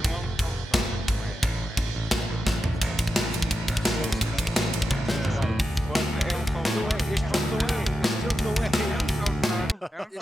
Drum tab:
CC |x---x---x---x---|x---x---x-------|----------------|----------------|
RD |----------------|----------------|x-x-x-x-x-x-x-x-|x-x-x-x---------|
HH |----------------|----------------|----------------|----------------|
SD |--------o-------|--------o---o---|----o-------o---|----o-----o-----|
T1 |----------------|----------------|----------------|--------o-------|
T2 |----------------|----------------|----------------|------------o---|
FT |----------------|--------------o-|----------------|--------------o-|
BD |o---o---o---o---|o---o---o---o---|o-oo---oo-oo---o|o-oo---oo-------|

CC |----------------|----------------|----------------|
RD |----------------|----------------|----------------|
HH |o---o---o---o---|o---o---o---o---|o---o---o---o---|
SD |----o-------o---|----o-------o---|----o-------o---|
T1 |----------------|----------------|----------------|
T2 |----------------|----------------|----------------|
FT |----------------|----------------|----------------|
BD |o-o----oo-o----o|o-o----oo-o----o|o-o----oo-o-----|